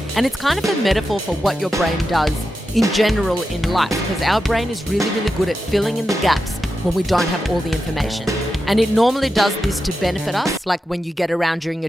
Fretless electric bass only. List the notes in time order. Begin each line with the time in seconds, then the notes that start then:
Already playing: D2
0.50 D2
0.91 D2
1.32 D2
1.45 D3
1.86 D2
2.00 G1
2.13 G#1
2.27 A1
2.68 A1
3.09 A1
3.50 A1
3.64 A2
3.91 A1
4.18 C#2
4.45 D2
4.86 D2
5.27 E2
5.68 D2
5.82 D3
6.22 D2
6.36 G1
6.50 G#1
6.64 A1
7.04 A1
7.46 C2
7.86 A1
8.00 A2
8.27 C2
8.54 D2
9.22 D2
9.64 D2
10.04 D2
10.18 D3